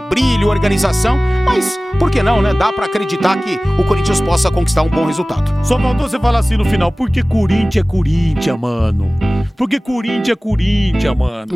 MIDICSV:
0, 0, Header, 1, 4, 480
1, 0, Start_track
1, 0, Key_signature, 1, "major"
1, 0, Tempo, 858001
1, 114, Time_signature, 4, 2, 24, 8
1, 6315, End_track
2, 0, Start_track
2, 0, Title_t, "Tenor saxophone"
2, 0, Program_c, 0, 66
2, 0, Note_on_c, 0, 62, 89
2, 99, Note_off_c, 0, 62, 0
2, 116, Note_on_c, 0, 64, 95
2, 358, Note_on_c, 0, 66, 109
2, 366, Note_off_c, 0, 64, 0
2, 1081, Note_on_c, 0, 67, 111
2, 1089, Note_off_c, 0, 66, 0
2, 1800, Note_on_c, 0, 66, 102
2, 1808, Note_off_c, 0, 67, 0
2, 2038, Note_on_c, 0, 67, 110
2, 2047, Note_off_c, 0, 66, 0
2, 2609, Note_off_c, 0, 67, 0
2, 2754, Note_on_c, 0, 64, 91
2, 2999, Note_on_c, 0, 62, 83
2, 3008, Note_off_c, 0, 64, 0
2, 3717, Note_off_c, 0, 62, 0
2, 6315, End_track
3, 0, Start_track
3, 0, Title_t, "Clean electric guitar"
3, 0, Program_c, 1, 27
3, 353, Note_on_c, 1, 55, 80
3, 357, Note_on_c, 1, 59, 79
3, 361, Note_on_c, 1, 62, 95
3, 362, Note_on_c, 1, 67, 98
3, 455, Note_off_c, 1, 55, 0
3, 457, Note_off_c, 1, 59, 0
3, 459, Note_off_c, 1, 62, 0
3, 460, Note_off_c, 1, 67, 0
3, 831, Note_on_c, 1, 55, 69
3, 835, Note_on_c, 1, 59, 77
3, 838, Note_on_c, 1, 62, 82
3, 839, Note_on_c, 1, 67, 82
3, 934, Note_off_c, 1, 55, 0
3, 936, Note_off_c, 1, 59, 0
3, 937, Note_off_c, 1, 62, 0
3, 938, Note_off_c, 1, 67, 0
3, 1310, Note_on_c, 1, 55, 77
3, 1315, Note_on_c, 1, 59, 76
3, 1317, Note_on_c, 1, 62, 82
3, 1319, Note_on_c, 1, 67, 88
3, 1414, Note_off_c, 1, 55, 0
3, 1416, Note_off_c, 1, 59, 0
3, 1417, Note_off_c, 1, 62, 0
3, 1418, Note_off_c, 1, 67, 0
3, 1789, Note_on_c, 1, 55, 92
3, 1794, Note_on_c, 1, 59, 97
3, 1797, Note_on_c, 1, 62, 98
3, 1799, Note_on_c, 1, 67, 103
3, 1893, Note_off_c, 1, 55, 0
3, 1895, Note_off_c, 1, 59, 0
3, 1897, Note_off_c, 1, 62, 0
3, 1898, Note_off_c, 1, 67, 0
3, 2271, Note_on_c, 1, 55, 80
3, 2276, Note_on_c, 1, 59, 87
3, 2278, Note_on_c, 1, 62, 85
3, 2280, Note_on_c, 1, 67, 87
3, 2374, Note_off_c, 1, 55, 0
3, 2377, Note_off_c, 1, 59, 0
3, 2377, Note_off_c, 1, 62, 0
3, 2379, Note_off_c, 1, 67, 0
3, 2752, Note_on_c, 1, 55, 70
3, 2756, Note_on_c, 1, 59, 82
3, 2758, Note_on_c, 1, 62, 88
3, 2763, Note_on_c, 1, 67, 79
3, 2855, Note_off_c, 1, 55, 0
3, 2856, Note_off_c, 1, 59, 0
3, 2858, Note_off_c, 1, 62, 0
3, 2860, Note_off_c, 1, 67, 0
3, 3235, Note_on_c, 1, 55, 83
3, 3239, Note_on_c, 1, 59, 90
3, 3241, Note_on_c, 1, 62, 91
3, 3244, Note_on_c, 1, 67, 89
3, 3336, Note_off_c, 1, 55, 0
3, 3338, Note_off_c, 1, 59, 0
3, 3339, Note_off_c, 1, 62, 0
3, 3341, Note_off_c, 1, 67, 0
3, 3715, Note_on_c, 1, 55, 86
3, 3718, Note_on_c, 1, 59, 87
3, 3721, Note_on_c, 1, 62, 106
3, 3725, Note_on_c, 1, 67, 103
3, 3816, Note_off_c, 1, 55, 0
3, 3818, Note_off_c, 1, 59, 0
3, 3819, Note_off_c, 1, 62, 0
3, 3821, Note_off_c, 1, 67, 0
3, 4195, Note_on_c, 1, 55, 85
3, 4197, Note_on_c, 1, 59, 81
3, 4202, Note_on_c, 1, 64, 79
3, 4204, Note_on_c, 1, 67, 88
3, 4296, Note_off_c, 1, 55, 0
3, 4297, Note_off_c, 1, 59, 0
3, 4300, Note_off_c, 1, 64, 0
3, 4300, Note_off_c, 1, 67, 0
3, 4674, Note_on_c, 1, 55, 77
3, 4678, Note_on_c, 1, 59, 82
3, 4681, Note_on_c, 1, 64, 81
3, 4684, Note_on_c, 1, 67, 90
3, 4776, Note_off_c, 1, 55, 0
3, 4778, Note_off_c, 1, 59, 0
3, 4779, Note_off_c, 1, 64, 0
3, 4781, Note_off_c, 1, 67, 0
3, 5153, Note_on_c, 1, 55, 100
3, 5158, Note_on_c, 1, 59, 86
3, 5160, Note_on_c, 1, 64, 87
3, 5164, Note_on_c, 1, 67, 90
3, 5255, Note_off_c, 1, 55, 0
3, 5258, Note_off_c, 1, 59, 0
3, 5259, Note_off_c, 1, 64, 0
3, 5261, Note_off_c, 1, 67, 0
3, 5637, Note_on_c, 1, 55, 84
3, 5641, Note_on_c, 1, 59, 77
3, 5643, Note_on_c, 1, 64, 82
3, 5646, Note_on_c, 1, 67, 93
3, 5737, Note_off_c, 1, 55, 0
3, 5739, Note_off_c, 1, 59, 0
3, 5740, Note_off_c, 1, 64, 0
3, 5742, Note_off_c, 1, 67, 0
3, 6117, Note_on_c, 1, 57, 82
3, 6120, Note_on_c, 1, 60, 83
3, 6122, Note_on_c, 1, 64, 106
3, 6126, Note_on_c, 1, 69, 91
3, 6217, Note_off_c, 1, 57, 0
3, 6219, Note_off_c, 1, 60, 0
3, 6220, Note_off_c, 1, 64, 0
3, 6222, Note_off_c, 1, 69, 0
3, 6315, End_track
4, 0, Start_track
4, 0, Title_t, "Fingered electric bass"
4, 0, Program_c, 2, 33
4, 122, Note_on_c, 2, 31, 97
4, 465, Note_off_c, 2, 31, 0
4, 487, Note_on_c, 2, 33, 85
4, 592, Note_off_c, 2, 33, 0
4, 603, Note_on_c, 2, 35, 88
4, 826, Note_off_c, 2, 35, 0
4, 1081, Note_on_c, 2, 31, 91
4, 1306, Note_off_c, 2, 31, 0
4, 1321, Note_on_c, 2, 35, 84
4, 1437, Note_off_c, 2, 35, 0
4, 2040, Note_on_c, 2, 31, 103
4, 2385, Note_off_c, 2, 31, 0
4, 2407, Note_on_c, 2, 35, 91
4, 2512, Note_off_c, 2, 35, 0
4, 2521, Note_on_c, 2, 33, 85
4, 2745, Note_off_c, 2, 33, 0
4, 3000, Note_on_c, 2, 31, 83
4, 3225, Note_off_c, 2, 31, 0
4, 3240, Note_on_c, 2, 33, 84
4, 3357, Note_off_c, 2, 33, 0
4, 3481, Note_on_c, 2, 35, 97
4, 3706, Note_off_c, 2, 35, 0
4, 3720, Note_on_c, 2, 30, 90
4, 3837, Note_off_c, 2, 30, 0
4, 3961, Note_on_c, 2, 28, 96
4, 4305, Note_off_c, 2, 28, 0
4, 4328, Note_on_c, 2, 30, 95
4, 4432, Note_off_c, 2, 30, 0
4, 4442, Note_on_c, 2, 31, 97
4, 4666, Note_off_c, 2, 31, 0
4, 4919, Note_on_c, 2, 28, 93
4, 5144, Note_off_c, 2, 28, 0
4, 5162, Note_on_c, 2, 31, 93
4, 5278, Note_off_c, 2, 31, 0
4, 5881, Note_on_c, 2, 33, 101
4, 6225, Note_off_c, 2, 33, 0
4, 6247, Note_on_c, 2, 36, 93
4, 6315, Note_off_c, 2, 36, 0
4, 6315, End_track
0, 0, End_of_file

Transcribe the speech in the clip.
brilho, organização, mas por que não, né? Dá para acreditar que o Corinthians possa conquistar um bom resultado. Só faltou você falar assim no final, porque Corinthians é Corinthians, mano. Porque Corinthians é Corinthians, mano.